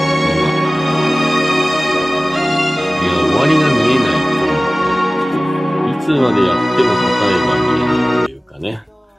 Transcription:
Already playing: felt piano D#2 D#3 C#4 D#4 F#4, double bass section D#2, cello section D#2, french horn section F#3 C#4, viola section F#3 C#4, clarinet F#4, violin section C#5 C#6, oboe C#5, flute section C#6
0.25 felt piano D#2 D#3
0.65 felt piano C#4 D#4 F#4, oboe D#5, violin section D#5 D#6
1.08 felt piano D#2 D#3
1.51 felt piano C#4 D#4 F#4
1.91 felt piano D#2 D#3
2.34 felt piano C#4 D#4 F#4, violin section F5 F6, oboe F5
2.77 felt piano D#2 D#3, cello section D#2, double bass section D#2, french horn section F#3 C#4, viola section F#3 C#4, clarinet F#4, violin section D#5 D#6, oboe D#5, flute section C#6
3.20 felt piano C#4 D#4 F#4
3.63 felt piano D#2 D#3
4.05 felt piano C#4 D#4 F#4
4.47 felt piano D#2 D#3, oboe A#4, violin section A#4 A#5
4.90 felt piano C#4 D#4 F#4
5.32 felt piano D#2 D#3
5.76 felt piano C#4 D#4 F#4
6.16 felt piano B1 B2, double bass section B1, cello section B2, viola section F#3 D#4, french horn section F#3 D#4, clarinet F#4, violin section B4 B5, oboe B4, flute section D#6
6.59 felt piano B3 D#4 F#4
7.01 felt piano B1 B2
7.45 felt piano B3 D#4 F#4
7.87 felt piano B1 B2, oboe A#4, violin section A#4 A#5

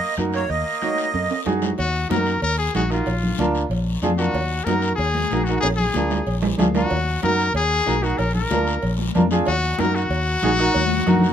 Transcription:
Already playing: trumpet A#3, accordion D#5
0.17 fingered electric bass F#2, upright piano D#4 F#4 A#4, high conga, high timbale, short guiro
0.33 trumpet A#3, accordion C#5, high timbale, short guiro
0.49 fingered electric bass D#2, trumpet A#3, accordion D#5, high timbale, long guiro
0.82 upright piano D#4 F#4 C#5, high conga, high timbale, short guiro
0.98 high timbale, short guiro
1.14 fingered electric bass F#2, high timbale, long guiro
1.31 high timbale
1.46 fingered electric bass F#2, upright piano D#4 F#4 G#4, high conga, low timbale, short guiro
1.62 low timbale, short guiro
1.78 fingered electric bass D#2, trumpet F#4, cowbell, high conga, long guiro
2.09 fingered electric bass F#2, upright piano D#4 F#4 A#4, trumpet A#4, cowbell, high conga, short guiro
2.26 short guiro
2.42 fingered electric bass D#2, trumpet A#4, cowbell, high conga, long guiro
2.58 trumpet G#4
2.74 fingered electric bass A#1, upright piano D#4 F#4 G#4, trumpet F#4, cowbell, high conga, low timbale, short guiro
2.90 upright piano D#4 F#4 A#4, trumpet F4, short guiro
3.06 fingered electric bass A#1, cowbell, high conga, long guiro
3.23 low conga
3.38 fingered electric bass D2, upright piano D4 F4 A#4, cowbell, high conga, short guiro
3.55 short guiro
3.70 fingered electric bass A#1, cowbell, high conga, long guiro
4.02 fingered electric bass F2, upright piano D4 F4 G#4, cowbell, high conga, low conga, short guiro
4.18 upright piano D4 F4 A#4, trumpet F#4, short guiro
4.34 fingered electric bass D#2, cowbell, high conga, long guiro
4.64 fingered electric bass F#2, upright piano D#4 F#4, trumpet A#4, cowbell, high conga, short guiro
4.68 upright piano A#4
4.82 short guiro
4.96 fingered electric bass D#2, trumpet G#4, cowbell, high conga, long guiro
5.14 high conga
5.30 fingered electric bass A#1, upright piano D#4 F#4 A#4, cowbell, high conga, short guiro
5.44 trumpet F#4, short guiro
5.49 upright piano D#4 F#4 A#4
5.60 fingered electric bass A#1, trumpet G#4, cowbell, high conga, high timbale, long guiro
5.76 trumpet G#4, low conga
5.94 fingered electric bass D2, upright piano D4 F4 A#4, cowbell, high conga, short guiro
6.10 low timbale, short guiro
6.27 fingered electric bass A#1, cowbell, high conga, long guiro
6.42 low timbale
6.58 fingered electric bass D2, upright piano D4 F4 G#4, cowbell, high conga, low conga, low timbale, short guiro
6.74 upright piano D4 F4 A#4, trumpet F#4, high conga, low timbale, short guiro
6.90 fingered electric bass D#2, cowbell, high conga, long guiro
7.22 fingered electric bass F#2, upright piano D#4 F#4 A#4, trumpet A#4, cowbell, high conga, short guiro
7.39 short guiro
7.54 fingered electric bass D#2, trumpet G#4, cowbell, high conga, long guiro
7.86 fingered electric bass B1, upright piano D#4 F#4 A#4, cowbell, high conga, short guiro
8.02 upright piano D#4 F#4 A#4, trumpet F#4, short guiro
8.18 fingered electric bass A#1, trumpet A#4, cowbell, high conga, long guiro
8.35 trumpet A#4, low conga
8.50 fingered electric bass D2, upright piano D4 F4 A#4, cowbell, high conga, short guiro
8.67 short guiro
8.82 fingered electric bass A#1, cowbell, high conga, long guiro
8.99 high conga
9.14 fingered electric bass F2, upright piano D4 F4 A#4, cowbell, high conga, low conga, low timbale, short guiro
9.31 upright piano D4 F4 G#4, short guiro
9.45 fingered electric bass D#2, trumpet F#4, cowbell, high conga, long guiro
9.78 fingered electric bass F#2, upright piano D#4 F#4 A#4, trumpet A#4, cowbell, high conga, short guiro
9.95 trumpet F#4, short guiro
10.10 fingered electric bass D#2, cowbell, high conga, long guiro
10.42 fingered electric bass A#1, upright piano D#4 F#4 G#4, cowbell, high conga, low timbale, short guiro
10.59 upright piano D#4 F#4 A#4, short guiro
10.74 fingered electric bass D#2, cowbell, high conga, long guiro
10.86 high conga
10.97 high conga
11.06 fingered electric bass F#2, upright piano D#4 F#4 A#4, cowbell, low conga, short guiro
11.18 low conga
11.23 short guiro
11.29 high conga

